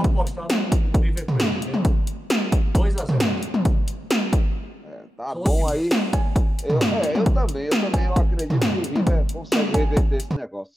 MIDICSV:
0, 0, Header, 1, 2, 480
1, 0, Start_track
1, 0, Tempo, 451128
1, 47, Time_signature, 4, 2, 24, 8
1, 11028, End_track
2, 0, Start_track
2, 0, Title_t, "Drums"
2, 46, Note_on_c, 9, 36, 119
2, 46, Note_on_c, 9, 42, 66
2, 152, Note_off_c, 9, 42, 0
2, 153, Note_off_c, 9, 36, 0
2, 285, Note_on_c, 9, 42, 78
2, 391, Note_off_c, 9, 42, 0
2, 527, Note_on_c, 9, 42, 77
2, 529, Note_on_c, 9, 38, 111
2, 634, Note_off_c, 9, 42, 0
2, 636, Note_off_c, 9, 38, 0
2, 764, Note_on_c, 9, 36, 91
2, 766, Note_on_c, 9, 42, 86
2, 871, Note_off_c, 9, 36, 0
2, 872, Note_off_c, 9, 42, 0
2, 1004, Note_on_c, 9, 36, 98
2, 1007, Note_on_c, 9, 42, 69
2, 1110, Note_off_c, 9, 36, 0
2, 1114, Note_off_c, 9, 42, 0
2, 1249, Note_on_c, 9, 42, 76
2, 1355, Note_off_c, 9, 42, 0
2, 1366, Note_on_c, 9, 45, 88
2, 1472, Note_off_c, 9, 45, 0
2, 1486, Note_on_c, 9, 38, 106
2, 1487, Note_on_c, 9, 42, 78
2, 1593, Note_off_c, 9, 38, 0
2, 1594, Note_off_c, 9, 42, 0
2, 1726, Note_on_c, 9, 42, 74
2, 1832, Note_off_c, 9, 42, 0
2, 1848, Note_on_c, 9, 47, 99
2, 1954, Note_off_c, 9, 47, 0
2, 1966, Note_on_c, 9, 42, 67
2, 1967, Note_on_c, 9, 36, 125
2, 2072, Note_off_c, 9, 42, 0
2, 2073, Note_off_c, 9, 36, 0
2, 2205, Note_on_c, 9, 42, 79
2, 2312, Note_off_c, 9, 42, 0
2, 2448, Note_on_c, 9, 42, 75
2, 2449, Note_on_c, 9, 38, 116
2, 2554, Note_off_c, 9, 42, 0
2, 2556, Note_off_c, 9, 38, 0
2, 2684, Note_on_c, 9, 36, 91
2, 2686, Note_on_c, 9, 42, 87
2, 2790, Note_off_c, 9, 36, 0
2, 2792, Note_off_c, 9, 42, 0
2, 2924, Note_on_c, 9, 36, 100
2, 2928, Note_on_c, 9, 42, 69
2, 3030, Note_off_c, 9, 36, 0
2, 3034, Note_off_c, 9, 42, 0
2, 3168, Note_on_c, 9, 42, 77
2, 3275, Note_off_c, 9, 42, 0
2, 3286, Note_on_c, 9, 45, 89
2, 3392, Note_off_c, 9, 45, 0
2, 3406, Note_on_c, 9, 38, 109
2, 3407, Note_on_c, 9, 42, 82
2, 3513, Note_off_c, 9, 38, 0
2, 3514, Note_off_c, 9, 42, 0
2, 3645, Note_on_c, 9, 42, 74
2, 3752, Note_off_c, 9, 42, 0
2, 3767, Note_on_c, 9, 47, 103
2, 3874, Note_off_c, 9, 47, 0
2, 3886, Note_on_c, 9, 42, 66
2, 3887, Note_on_c, 9, 36, 122
2, 3992, Note_off_c, 9, 42, 0
2, 3993, Note_off_c, 9, 36, 0
2, 4125, Note_on_c, 9, 42, 78
2, 4232, Note_off_c, 9, 42, 0
2, 4368, Note_on_c, 9, 42, 79
2, 4369, Note_on_c, 9, 38, 117
2, 4474, Note_off_c, 9, 42, 0
2, 4476, Note_off_c, 9, 38, 0
2, 4604, Note_on_c, 9, 36, 91
2, 4606, Note_on_c, 9, 42, 86
2, 4711, Note_off_c, 9, 36, 0
2, 4713, Note_off_c, 9, 42, 0
2, 5806, Note_on_c, 9, 42, 68
2, 5806, Note_on_c, 9, 49, 104
2, 5807, Note_on_c, 9, 36, 126
2, 5913, Note_off_c, 9, 36, 0
2, 5913, Note_off_c, 9, 42, 0
2, 5913, Note_off_c, 9, 49, 0
2, 6046, Note_on_c, 9, 42, 78
2, 6152, Note_off_c, 9, 42, 0
2, 6287, Note_on_c, 9, 42, 77
2, 6289, Note_on_c, 9, 38, 114
2, 6394, Note_off_c, 9, 42, 0
2, 6396, Note_off_c, 9, 38, 0
2, 6524, Note_on_c, 9, 36, 92
2, 6526, Note_on_c, 9, 42, 90
2, 6527, Note_on_c, 9, 56, 74
2, 6631, Note_off_c, 9, 36, 0
2, 6632, Note_off_c, 9, 42, 0
2, 6633, Note_off_c, 9, 56, 0
2, 6764, Note_on_c, 9, 36, 104
2, 6768, Note_on_c, 9, 42, 73
2, 6871, Note_off_c, 9, 36, 0
2, 6874, Note_off_c, 9, 42, 0
2, 7009, Note_on_c, 9, 42, 77
2, 7115, Note_off_c, 9, 42, 0
2, 7126, Note_on_c, 9, 45, 94
2, 7232, Note_off_c, 9, 45, 0
2, 7246, Note_on_c, 9, 38, 108
2, 7247, Note_on_c, 9, 42, 86
2, 7352, Note_off_c, 9, 38, 0
2, 7354, Note_off_c, 9, 42, 0
2, 7485, Note_on_c, 9, 42, 79
2, 7592, Note_off_c, 9, 42, 0
2, 7608, Note_on_c, 9, 47, 107
2, 7714, Note_off_c, 9, 47, 0
2, 7726, Note_on_c, 9, 42, 68
2, 7727, Note_on_c, 9, 36, 126
2, 7832, Note_off_c, 9, 42, 0
2, 7833, Note_off_c, 9, 36, 0
2, 7966, Note_on_c, 9, 42, 82
2, 8072, Note_off_c, 9, 42, 0
2, 8207, Note_on_c, 9, 42, 76
2, 8209, Note_on_c, 9, 38, 118
2, 8314, Note_off_c, 9, 42, 0
2, 8316, Note_off_c, 9, 38, 0
2, 8444, Note_on_c, 9, 36, 94
2, 8447, Note_on_c, 9, 42, 85
2, 8448, Note_on_c, 9, 56, 75
2, 8551, Note_off_c, 9, 36, 0
2, 8553, Note_off_c, 9, 42, 0
2, 8554, Note_off_c, 9, 56, 0
2, 8684, Note_on_c, 9, 36, 102
2, 8688, Note_on_c, 9, 42, 71
2, 8791, Note_off_c, 9, 36, 0
2, 8794, Note_off_c, 9, 42, 0
2, 8929, Note_on_c, 9, 42, 78
2, 9036, Note_off_c, 9, 42, 0
2, 9046, Note_on_c, 9, 45, 90
2, 9152, Note_off_c, 9, 45, 0
2, 9167, Note_on_c, 9, 38, 113
2, 9168, Note_on_c, 9, 42, 83
2, 9273, Note_off_c, 9, 38, 0
2, 9274, Note_off_c, 9, 42, 0
2, 9407, Note_on_c, 9, 42, 74
2, 9513, Note_off_c, 9, 42, 0
2, 9529, Note_on_c, 9, 47, 105
2, 9635, Note_off_c, 9, 47, 0
2, 9647, Note_on_c, 9, 36, 127
2, 9647, Note_on_c, 9, 42, 69
2, 9753, Note_off_c, 9, 42, 0
2, 9754, Note_off_c, 9, 36, 0
2, 9886, Note_on_c, 9, 42, 81
2, 9993, Note_off_c, 9, 42, 0
2, 10128, Note_on_c, 9, 42, 79
2, 10130, Note_on_c, 9, 38, 122
2, 10234, Note_off_c, 9, 42, 0
2, 10236, Note_off_c, 9, 38, 0
2, 10365, Note_on_c, 9, 36, 95
2, 10366, Note_on_c, 9, 42, 91
2, 10368, Note_on_c, 9, 56, 74
2, 10471, Note_off_c, 9, 36, 0
2, 10473, Note_off_c, 9, 42, 0
2, 10474, Note_off_c, 9, 56, 0
2, 10605, Note_on_c, 9, 36, 102
2, 10609, Note_on_c, 9, 42, 72
2, 10711, Note_off_c, 9, 36, 0
2, 10715, Note_off_c, 9, 42, 0
2, 10850, Note_on_c, 9, 42, 78
2, 10956, Note_off_c, 9, 42, 0
2, 10967, Note_on_c, 9, 45, 93
2, 11028, Note_off_c, 9, 45, 0
2, 11028, End_track
0, 0, End_of_file